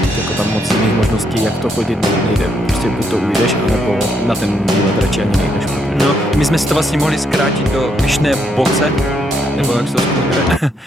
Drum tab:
CC |x---------------|----------------|----------------|----------------|
HH |--x-x-x-x-x-x-x-|x-x-x-x-x-x-x-x-|x-x-x-x-x-x-x-x-|x-x-x-x-x-x-x---|
SD |----o-------o---|----o-------oo--|----o-------o---|----o-------ooo-|
FT |----------------|----------------|----------------|---------------o|
BD |o-----o-------o-|o-----o-------o-|o-----o-------o-|o-----o---------|